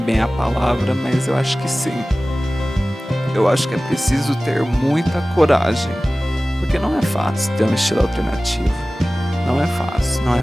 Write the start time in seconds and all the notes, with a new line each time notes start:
Already playing: F3 A3 C4 F4 C5
0.13 C2 C3 E3 G3 C4 E4 A#4 C5, kick, closed hi-hat
0.30 G3 C4 E4 C5
0.44 G3 C5, closed hi-hat
0.61 G3 C4 E4 C5
0.78 G2 G3 C4 E4 C5 E5, closed hi-hat
1.11 C3 E3 G3 C4 E4 C5, snare, closed hi-hat
1.27 G3 C4 E4 C5
1.43 E3 F5, closed hi-hat
1.61 G3 C4 E4 C5
1.76 G3 C4 C5 F5, closed hi-hat
2.09 C2 C3 E3 G3 C4 E4 C5 E5, kick, closed hi-hat
2.27 G3 C4 E4 C5
2.43 G3, closed hi-hat
2.60 G3 C4 E4 C5
2.76 G2 G3 C4 E4 C5, kick, closed hi-hat
3.08 C3 E3 G3 C4 E4 C5, snare
3.24 G3 C4 E4 C5, snare
3.42 E3 C5
3.57 G3 C4 E4 C5, snare
3.73 G3 C4 E4 C5 A5, snare
3.92 G5, snare
4.07 A#2 F3 A#3 D4 F4 A#4, kick, crash
4.22 A#3 D4 F4 A#4
4.39 A#3 D4 F4 A#4 F5, closed hi-hat
4.66 G5
4.72 D3 A#3 D4 F4 A#4 A5, kick, closed hi-hat
4.90 G5
5.05 F2 A#2 F3 A#3 D4 F4 A#4, snare, closed hi-hat
5.23 A#3 D4 F4 A#4
5.37 A#3 D4 F4 A#4 F5, closed hi-hat
5.71 A#3 D4 F4 A#4 F5, closed hi-hat
5.89 D5
6.04 C2 C3 E3 G3 C4 E4 C5 E5, kick, closed hi-hat
6.21 G3 C4 E4 C5
6.36 G3 C4 E4 C5, closed hi-hat
6.69 E3 G3 C4 E4 C5 D5, kick, closed hi-hat
7.01 G2 C3 E3 G3 C4 E4 C5, snare, closed hi-hat
7.18 G3 C4 E4 C5
7.35 G3 C4 E4 C5, closed hi-hat
7.67 G3 C4 E4 C5 A5, closed hi-hat
7.88 G5
8.00 A#1 A#2 F3 A#3 D4 F4 A#4 F5, kick, closed hi-hat
8.17 A#3 D4 F4 A#4
8.34 A#3 D4 F4 A#4, closed hi-hat
8.39 F5
8.66 D3 A#3 D4 F4 A#4 A5, kick, closed hi-hat
9.00 F2 A#2 F3 A#3 D4 F4 A#4 G5, snare, closed hi-hat
9.15 A#3 D4 F4 A#4
9.32 A#3 D4 F4 A#4 F5, closed hi-hat
9.65 A#3 D4 F4 A#4, closed hi-hat
9.98 C2 C3 E3 G3 C4 E4 G4 C5 E5 G5, kick, closed hi-hat
10.16 G3 C4 E4 C5
10.30 G3 C4 E4 C5, closed hi-hat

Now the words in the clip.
bem a palavra, mas eu acho que sim. Eu acho que é preciso ter muita coragem, porque não é fácil ter um estilo alternativo. Não é fácil. Não é